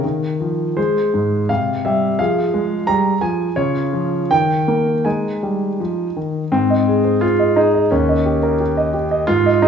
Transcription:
grand piano
0.04 D#3
0.41 F3
0.77 G#3 G#4 C5
1.14 G#2
1.49 C3 F5
1.85 G3 E5
2.19 F3 G#4 F5
2.54 G#3
2.87 G3 A#5
3.21 F3 G#5
3.56 C#3 F4 C#5
3.93 F3
4.31 D#3 G5
4.68 A#3
5.05 G#3 D#4 G#5
5.43 G3
5.80 F3
6.16 D#3
6.52 G#2 C4
6.70 D#5
6.88 G#4
7.05 C5
7.21 F4 G#4
7.39 D#5
7.56 D#4 G#4
7.75 D#5
7.91 D#2 C#4
8.09 D#5
8.26 G4
8.43 A#4
8.60 G4
8.77 D#5
8.94 G4
9.11 D#5
9.27 G#2 F4
9.46 D#5
9.62 D#4 G#4

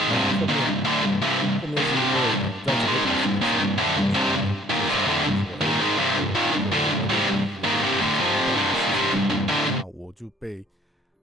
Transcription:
distorted electric guitar
Already playing: G#2 D#3 G#3
0.11 C2 G2 C3
0.30 C2 G2
0.49 D#2 A#2 D#3
0.67 C2 G2
0.85 D2 A2 D3
1.03 C2 G2
1.22 C2 G2 C3
1.41 C2 G2
1.77 D#2 A#2 D#3
1.95 C2 G2 C3
2.14 D2 A2 D3
2.32 C2 G2
2.68 D#2 A#2 D#3
2.87 G#2 D#3 G#3
3.05 C2 G2 C3
3.24 C2 G2
3.42 D#2 A#2 D#3
3.60 C2 G2
3.78 D2 A2 D3
3.98 C2 G2
4.14 C2 G2 C3
4.34 C2 G2
4.70 D#2 A#2 D#3
4.88 C2 G2 C3
5.07 D2 A2 D3
5.25 C2 G2
5.61 D#2 A#2 D#3
5.80 G#2 D#3 G#3
5.98 C2 G2 C3
6.18 C2 G2
6.35 D#2 A#2 D#3
6.53 C2 G2
6.72 D2 A2 D3
6.92 C2 G2
7.10 C2 G2 C3
7.29 C2 G2
7.64 D#2 A#2 D#3
7.83 C2 G2 C3
8.01 D2 A2 D3
8.20 F2 C3 F3
8.55 C2 G2 C3
8.74 D#2 A#2 D#3
8.93 C2 G2 C3
9.12 C2 G2
9.30 C2 G2
9.49 D2 A2 D3
9.67 C2 G2

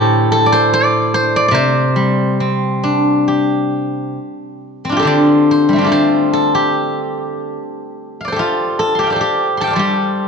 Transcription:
guzheng
Already playing: A2 D3 G4 A4 C5
0.32 A4
0.46 D5
0.52 C5
0.73 D5
1.14 C5
1.36 D5
1.48 C3 D5
1.54 C5
1.96 G3
2.40 C4
2.83 D4
3.28 G4
4.85 C4
4.89 D4 F4
4.97 G4 A4
5.03 D3 C5
5.07 D5
5.51 C5
5.69 G3
5.73 A3 C4
5.78 D4 F4
5.84 G4 A4
5.92 C5
6.33 A4
6.55 G4
8.21 D5 F5
8.28 C5
8.32 G4 A4
8.39 F4
8.79 A4
8.95 G4 C6
9.00 G5 A5
9.07 D5 F5
9.12 A4 C5
9.21 G4
9.57 A4 A5 C6
9.64 F5 G5
9.71 C5 D5
9.76 G3 G4 A4

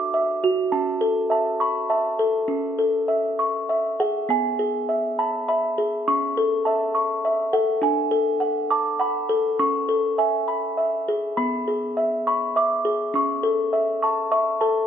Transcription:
music box
Already playing: D4 F#4 E5 A5 D6
0.14 E5
0.44 F#4
0.72 C#4 A5
1.01 A4
1.30 E5 A5
1.60 B5 C#6
1.90 E5 A5
2.19 A4
2.48 C#4
2.79 A4
3.08 E5
3.39 C#6
3.69 E5
4.00 G#4 F#5
4.29 B3 G#5
4.59 G#4
4.89 E5
5.19 A5 B5
5.49 E5 B5
5.78 G#4
6.08 C#4 C#6
6.37 A4
6.65 E5 A5
6.95 C#6
7.25 E5
7.53 A4 F#5
7.82 D4 G#5
8.11 A4
8.40 F#5
8.71 A5 D6
9.00 F#5 B5
9.29 A4
9.59 C#4 C#6
9.89 A4
10.18 E5 G#5
10.48 B5
10.78 E5
11.08 G#4
11.37 B3 B5
11.68 G#4
11.97 E5
12.27 B5 C#6
12.56 E5 D6
12.85 G#4
13.14 C#4 C#6
13.43 A4
13.73 E5
14.03 A5 C#6
14.32 E5 C#6
14.61 A4 A5

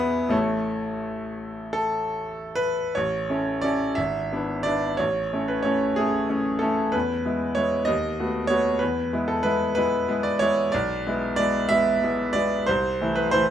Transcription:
grand piano
Already playing: E2 B3 E4 G#4 B4 D5
0.29 A1 A3 E4 A4 C#5
1.73 A4
2.56 B4
2.95 A1 C#5
3.30 C#4 E4 A4
3.62 C#4 E4 A4 D5
3.95 G#1 E5
4.33 B3 D4 E4
4.63 B3 D4 E4 D5
4.97 A1 C#5
5.33 A3 C#4 E4
5.48 B4
5.63 A3 C#4 E4 C#5
5.96 A3 C#4 E4 G#4
6.29 A3 C#4 E4
6.59 A3 C#4 E4 A4
6.92 E2 B4
7.25 G#3 B3 E4
7.55 G#3 B3 E4 C#5
7.85 D#2 D#5
8.20 A3 B3 F#4
8.47 A3 B3 F#4 C#5
8.79 E2 B4
9.13 G#3 B3 E4
9.28 A4
9.43 G#3 B3 E4 B4
9.75 G#3 B3 E4 B4
10.09 G#3 B3 E4
10.23 D5
10.39 G#3 B3 E4 C#5
10.72 B1 D5
11.06 G#3 B3 E4
11.36 G#3 B3 E4 D5
11.69 G#3 B3 E4 E5
12.02 G#3 B3 E4
12.33 G#3 B3 E4 D5
12.66 C2 C5
13.01 E3 A3 E4
13.15 B4
13.31 E3 A3 E4 C5

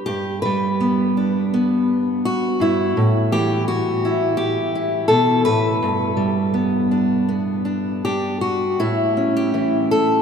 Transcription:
steel-string acoustic guitar
0.06 G2 G4
0.42 G3 B4
0.80 B3
1.17 D4
1.54 B3
2.25 F#4
2.60 G2 E4
2.97 A2
3.32 E3 G4
3.68 F#4
4.05 E4
4.37 G4
4.75 E4
5.08 B2 A4
5.45 A2 B4
5.83 G2
6.17 G3
6.54 B3
6.91 D4
7.29 B3
7.65 D4
8.05 D4 G4
8.41 F#4
8.80 A2 E4
9.17 C#4
9.37 G4
9.54 E3 E4
9.91 A4

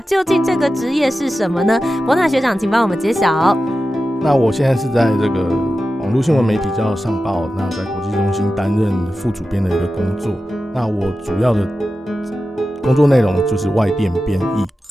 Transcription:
nylon-string guitar
0.27 C3 E4
0.53 G3
0.77 E3
1.04 G3
1.31 D4
1.57 G4
1.81 C3 E4
2.09 G3
2.36 E3
2.63 G3
2.90 D4
3.16 G4
3.40 C3 E4
3.67 G3
3.94 E4
4.21 G3
4.47 D4
4.74 G4
4.98 C3 E4
5.24 G3
5.50 E4
5.78 G3
6.03 B2
6.29 A2
6.55 G2 G4
6.81 B3
7.07 E4
7.33 B3
7.59 B3
7.71 D4
7.86 G4
8.12 G2 G4
8.38 B3
8.64 E4
8.90 B3
9.17 G2
9.44 F2
9.69 E2 G#4
9.97 G#3
10.23 G#4
10.49 G#3
10.76 B3
11.01 G#4
11.27 E2 G#4
11.54 G#3
11.80 G#4
12.06 G#3
12.32 B3
12.58 G#4
12.83 D3 A4
13.10 F4
13.37 A4
13.62 F4
13.88 A4
14.15 A4
14.40 C3 E4

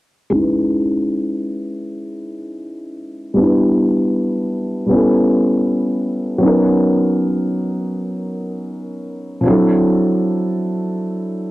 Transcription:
felt piano
0.30 G#3 C#4
0.35 D#4 E4
0.39 B4
3.34 G3 B3
3.38 D4 E4
3.43 B4
4.86 G3 B3
4.91 C#4 E4
4.96 A4
6.38 F#3 B3
6.43 C#4 D#4
6.47 A#4
9.41 F3 C4
9.46 F#3 D4 E4
9.50 A4

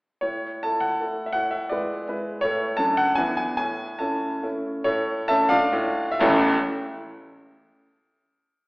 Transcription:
grand piano
0.21 A2 C#5
0.63 A3 E4 A4 A5
0.80 F#5
1.01 A3 E4 A4
1.26 E5
1.33 A2 F#5
1.51 E5
1.69 G#3 E4 B4 D5
2.08 G#3 E4 B4
2.41 A2 A3 E4 A4 C#5
2.77 F#2 A3 D4 A4 A5
2.97 F#5
3.15 E2 B3 D4 E4 G#5
3.37 G#5
3.57 A2 G#5
3.99 A3 C#4 E4 A5
4.43 A3 C#4 E4
4.84 A2 A4 C#5
5.28 A3 C#4 E4 E5 A5
5.49 A3 D4 F4 D5 F5
5.72 A2
6.12 E5
6.20 A1 E2 E3 A3 C#4 E4 A5

